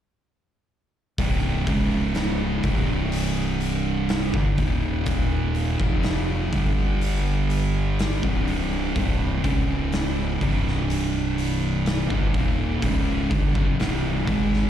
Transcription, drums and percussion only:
1.18 kick loud
1.18 open hi-hat medium
1.67 kick loud
1.67 open hi-hat medium
2.15 snare loud
2.15 open hi-hat medium
2.63 kick medium
2.63 open hi-hat medium
3.12 open hi-hat medium
3.60 open hi-hat soft
4.09 snare loud
4.09 open hi-hat medium
4.34 kick loud
4.58 kick loud
4.58 open hi-hat medium
5.06 kick loud
5.06 open hi-hat medium
5.55 open hi-hat soft
5.80 kick loud
6.03 snare loud
6.03 open hi-hat medium
6.53 kick loud
6.53 open hi-hat soft
7.01 open hi-hat medium
7.50 open hi-hat soft
7.99 snare loud
7.99 open hi-hat medium
8.23 kick loud
8.48 open hi-hat soft
8.96 kick loud
8.96 open hi-hat medium
9.44 kick loud
9.44 open hi-hat medium
9.92 snare loud
9.92 open hi-hat medium
10.41 kick medium
10.41 open hi-hat soft
10.68 snare soft
10.90 open hi-hat medium
11.38 open hi-hat medium
11.86 snare loud
11.86 open hi-hat medium
12.10 kick loud
12.34 kick loud
12.34 open hi-hat soft
12.82 kick loud
12.82 open hi-hat medium
13.31 kick loud
13.31 open hi-hat medium
13.55 kick loud
13.80 snare loud
13.80 open hi-hat medium
14.27 kick loud
14.27 open hi-hat soft
14.53 snare soft

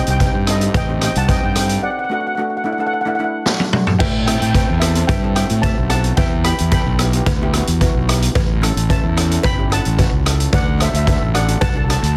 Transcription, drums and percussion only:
0.07 closed hi-hat medium
0.20 kick medium
0.20 closed hi-hat medium
0.20 cowbell medium
0.47 cross-stick medium
0.47 closed hi-hat medium
0.61 closed hi-hat medium
0.74 kick loud
0.74 closed hi-hat medium
0.74 cowbell loud
1.01 cross-stick medium
1.01 closed hi-hat medium
1.15 closed hi-hat medium
1.29 kick medium
1.29 closed hi-hat medium
1.29 cowbell medium
1.55 cross-stick medium
1.55 closed hi-hat medium
1.69 closed hi-hat medium
3.46 snare medium
3.60 high tom medium
3.73 mid tom medium
3.87 floor tom medium
4.00 kick loud
4.00 crash loud
4.00 cowbell loud
4.27 cross-stick medium
4.27 closed hi-hat medium
4.42 closed hi-hat medium
4.54 kick medium
4.54 closed hi-hat medium
4.54 cowbell medium
4.81 cross-stick medium
4.81 closed hi-hat medium
4.95 closed hi-hat medium
5.09 kick loud
5.09 closed hi-hat medium
5.09 cowbell loud
5.36 cross-stick medium
5.36 closed hi-hat medium
5.50 closed hi-hat medium
5.63 kick medium
5.63 closed hi-hat medium
5.63 cowbell medium
5.90 cross-stick medium
5.90 closed hi-hat medium
6.04 closed hi-hat medium
6.17 kick loud
6.17 closed hi-hat medium
6.17 cowbell medium
6.44 cross-stick medium
6.44 closed hi-hat medium
6.58 closed hi-hat medium
6.71 kick medium
6.71 closed hi-hat medium
6.71 cowbell medium
6.99 cross-stick medium
6.99 closed hi-hat medium
7.13 closed hi-hat medium
7.26 kick loud
7.26 closed hi-hat medium
7.26 cowbell loud
7.53 cross-stick medium
7.53 closed hi-hat medium
7.67 closed hi-hat medium
7.81 kick medium
7.81 closed hi-hat medium
7.81 cowbell medium
8.09 cross-stick loud
8.09 closed hi-hat medium
8.22 closed hi-hat medium
8.35 kick loud
8.35 closed hi-hat medium
8.35 cowbell loud
8.63 cross-stick medium
8.63 closed hi-hat medium
8.77 closed hi-hat medium
8.90 kick medium
8.90 closed hi-hat medium
8.90 cowbell medium
9.17 cross-stick medium
9.17 closed hi-hat loud
9.31 closed hi-hat medium
9.43 kick loud
9.43 closed hi-hat medium
9.43 cowbell loud
9.72 cross-stick medium
9.72 closed hi-hat medium
9.85 closed hi-hat medium
9.99 kick medium
9.99 closed hi-hat medium
9.99 cowbell medium
10.26 cross-stick medium
10.26 closed hi-hat medium
10.40 closed hi-hat medium
10.53 kick loud
10.53 closed hi-hat medium
10.53 cowbell medium
10.80 cross-stick medium
10.80 closed hi-hat medium
10.94 closed hi-hat medium
11.07 kick loud
11.07 closed hi-hat medium
11.07 cowbell medium
11.35 cross-stick medium
11.35 closed hi-hat medium
11.48 closed hi-hat medium
11.61 kick loud
11.61 closed hi-hat medium
11.61 cowbell loud
11.90 cross-stick medium
11.90 closed hi-hat loud
12.04 closed hi-hat medium

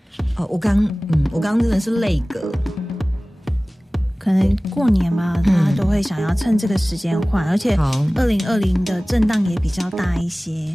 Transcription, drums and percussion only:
0.19 kick loud
0.66 kick medium
0.90 high tom medium
1.02 high tom soft
1.13 kick loud
1.26 percussion blips medium
1.60 kick loud
1.73 high tom medium
1.73 percussion blips medium
1.96 high tom medium
2.07 kick loud
2.30 percussion blips medium
2.54 kick loud
2.66 percussion blips medium
2.77 high tom medium
2.90 high tom medium
3.01 kick loud
3.47 kick loud
3.94 kick loud
4.41 kick loud
4.65 high tom medium
4.77 high tom medium
4.88 kick loud
5.01 percussion blips medium
5.35 kick loud
5.47 high tom medium
5.47 percussion blips medium
5.71 high tom medium
5.82 kick loud
6.05 percussion blips medium
6.29 kick loud
6.41 percussion blips medium
6.52 high tom medium
6.65 high tom medium
6.76 kick loud
7.22 kick loud
7.69 kick loud
7.93 open hi-hat medium
8.16 kick loud
8.40 open hi-hat medium
8.40 high tom medium
8.52 high tom medium
8.63 kick loud
8.76 percussion blips medium
8.87 open hi-hat medium
9.10 kick loud
9.22 high tom medium
9.22 percussion blips medium
9.33 open hi-hat medium
9.46 high tom medium
9.57 kick loud
9.80 open hi-hat medium
9.80 percussion blips medium
10.04 kick loud
10.16 percussion blips medium

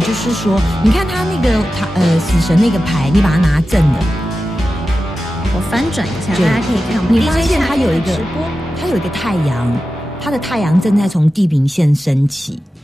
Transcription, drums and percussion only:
0.01 snare loud
0.01 closed hi-hat medium
0.29 closed hi-hat medium
0.57 kick medium
0.57 closed hi-hat medium
0.86 kick loud
0.86 closed hi-hat medium
1.15 closed hi-hat medium
1.43 kick medium
1.43 closed hi-hat medium
1.72 closed hi-hat medium
2.00 snare loud
2.00 closed hi-hat medium
2.29 kick medium
2.29 closed hi-hat medium
2.57 closed hi-hat medium
2.86 closed hi-hat soft
3.15 kick loud
3.15 closed hi-hat medium
3.43 kick medium
3.43 closed hi-hat medium
3.72 kick medium
3.72 closed hi-hat medium
4.01 kick medium
4.01 closed hi-hat medium
4.31 closed hi-hat medium
4.59 kick medium
4.59 closed hi-hat medium
4.87 kick medium
4.87 closed hi-hat medium
5.16 closed hi-hat medium
5.45 kick medium
5.45 closed hi-hat medium
5.75 snare medium
6.04 snare medium
6.32 snare medium
6.61 snare medium
6.75 snare medium
6.89 snare medium
7.03 floor tom medium
7.17 floor tom medium
7.31 kick medium
7.45 kick medium
7.45 crash medium

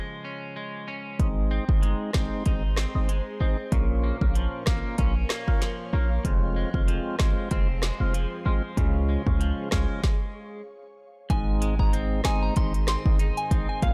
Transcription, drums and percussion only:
1.20 kick loud
1.20 closed hi-hat medium
1.69 kick medium
1.83 closed hi-hat medium
2.13 kick medium
2.13 cross-stick medium
2.13 snare loud
2.46 kick loud
2.46 closed hi-hat medium
2.77 cross-stick loud
2.77 snare loud
3.09 closed hi-hat medium
3.72 kick loud
3.72 closed hi-hat medium
4.21 kick medium
4.35 closed hi-hat medium
4.66 kick medium
4.66 cross-stick medium
4.66 snare loud
4.98 kick loud
4.98 closed hi-hat medium
5.29 cross-stick loud
5.29 snare loud
5.48 kick loud
5.62 snare medium
5.62 closed hi-hat medium
6.25 kick loud
6.25 closed hi-hat medium
6.74 kick medium
6.88 closed hi-hat medium
7.19 kick medium
7.19 cross-stick medium
7.19 snare loud
7.51 kick loud
7.51 closed hi-hat medium
7.82 cross-stick medium
7.82 snare loud
8.14 closed hi-hat medium
8.77 kick loud
8.77 closed hi-hat medium
9.27 kick medium
9.41 closed hi-hat medium
9.71 kick medium
9.71 cross-stick medium
9.71 snare loud
10.04 kick loud
10.04 snare medium
11.30 kick loud
11.30 closed hi-hat medium
11.62 closed hi-hat medium
11.79 kick medium
11.93 closed hi-hat medium
12.24 cross-stick medium
12.24 snare loud
12.24 closed hi-hat medium
12.56 kick loud
12.56 closed hi-hat medium
12.74 closed hi-hat medium
12.87 cross-stick medium
12.87 snare loud
12.87 closed hi-hat medium
13.06 kick loud
13.19 closed hi-hat medium
13.37 closed hi-hat medium
13.51 kick medium
13.51 closed hi-hat medium
13.82 kick loud
13.82 closed hi-hat medium

